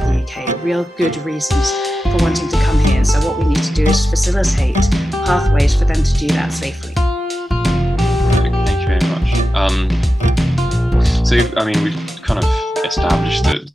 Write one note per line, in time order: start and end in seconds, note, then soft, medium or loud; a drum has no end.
0.00 0.15 A#1 loud
0.00 0.45 A#3 medium
0.00 0.46 F4 medium
0.00 0.11 G4 medium
0.00 0.47 A4 medium
0.00 0.14 C5 medium
0.00 0.48 G5 medium
0.00 tabla na soft
0.47 0.97 A#3 medium
0.47 0.98 F4 medium
0.47 0.99 A4 medium
0.47 0.99 C5 medium
1.02 1.49 A#3 medium
1.02 1.49 F4 medium
1.02 1.50 A4 medium
1.02 1.50 F5 loud
1.51 1.99 G4 medium
1.51 kick loud
1.51 closed hi-hat medium
1.51 crash medium
1.85 closed hi-hat medium
2.05 2.17 G1 medium
2.05 2.49 F4 medium
2.19 2.55 D2 medium
2.19 snare loud
2.19 closed hi-hat medium
2.53 2.71 G1 medium
2.53 3.01 A4 medium
2.53 snare soft
2.53 open hi-hat medium
2.73 3.19 G1 loud
2.85 3.85 G3 medium
2.85 3.86 G4 medium
2.85 kick loud
2.85 closed hi-hat medium
2.89 3.87 A4 medium
2.89 3.88 D5 loud
3.09 3.52 A4 medium
3.21 3.39 D2 medium
3.21 closed hi-hat medium
3.41 kick medium
3.55 snare loud
3.55 closed hi-hat medium
3.76 4.55 G1 medium
3.86 4.71 G3 loud
3.86 4.72 G4 medium
3.86 closed hi-hat medium
3.91 4.74 A4 medium
3.91 4.75 D5 loud
4.24 closed hi-hat medium
4.45 snare soft
4.58 kick medium
4.58 closed hi-hat medium
4.75 4.90 G1 medium
4.75 6.93 G3 medium
4.75 6.94 G4 medium
4.75 kick loud
4.80 6.96 A4 medium
4.80 6.97 F5 medium
4.92 5.27 D2 medium
4.92 snare loud
4.92 closed hi-hat medium
5.12 5.56 G4 medium
5.12 closed hi-hat soft
5.26 5.44 G1 medium
5.26 closed hi-hat medium
5.46 5.91 G1 loud
5.60 kick loud
5.60 closed hi-hat medium
5.94 6.12 F1 medium
5.94 closed hi-hat medium
6.15 6.94 D2 medium
6.15 closed hi-hat soft
6.29 snare loud
6.29 closed hi-hat loud
6.50 snare soft
6.63 closed hi-hat medium
6.83 closed hi-hat soft
6.97 7.45 F4 loud
6.97 kick loud
6.97 closed hi-hat medium
7.30 closed hi-hat medium
7.51 7.63 A#1 loud
7.51 7.95 F4 medium
7.65 7.99 F1 medium
7.65 snare loud
7.65 closed hi-hat medium
7.98 8.16 A#1 medium
7.98 8.47 G4 medium
7.98 snare soft
7.98 open hi-hat medium
8.19 8.64 A#1 loud
8.30 9.30 A#2 medium
8.30 9.31 A#3 medium
8.30 kick loud
8.30 closed hi-hat medium
8.35 9.33 F4 medium
8.35 9.34 D5 loud
8.53 8.97 G4 medium
8.67 8.85 F2 medium
8.67 closed hi-hat medium
8.87 kick medium
9.01 snare loud
9.01 closed hi-hat medium
9.22 10.01 A#1 medium
9.32 10.17 A#2 loud
9.32 10.18 A#3 medium
9.32 closed hi-hat medium
9.37 10.20 F4 medium
9.37 10.21 D5 loud
9.69 closed hi-hat medium
9.90 snare soft
10.03 kick loud
10.03 closed hi-hat medium
10.21 10.36 A#1 loud
10.21 11.35 A#2 medium
10.21 11.37 A#3 medium
10.21 kick loud
10.26 11.38 F4 medium
10.26 11.39 G5 medium
10.37 10.72 F1 medium
10.37 snare loud
10.37 closed hi-hat medium
10.58 11.02 F4 medium
10.58 closed hi-hat soft
10.71 10.90 A#1 medium
10.71 closed hi-hat medium
10.92 11.37 A#1 loud
11.06 kick loud
11.06 closed hi-hat medium
11.39 11.88 A#2 medium
11.39 11.89 A#3 medium
11.39 11.90 F4 medium
11.39 11.90 C5 medium
11.39 closed hi-hat medium
11.60 closed hi-hat soft
11.74 snare loud
11.74 closed hi-hat medium
11.95 snare soft
12.08 closed hi-hat medium
12.28 12.40 A#2 loud
12.28 closed hi-hat soft
12.42 12.91 A4 loud
12.42 kick loud
12.42 closed hi-hat medium
12.42 tabla na soft
12.76 13.09 A4 medium
12.76 closed hi-hat medium
12.76 tabla na medium
12.97 13.09 D2 medium
12.97 13.41 G4 medium
12.97 tabla na soft
13.10 13.45 A1 medium
13.10 snare loud
13.10 closed hi-hat medium
13.10 tabla na soft
13.44 13.53 D2 medium
13.44 13.53 A4 medium
13.44 13.53 G5 medium
13.44 snare soft
13.44 open hi-hat medium
13.44 tabla na medium
13.44 tabla ge medium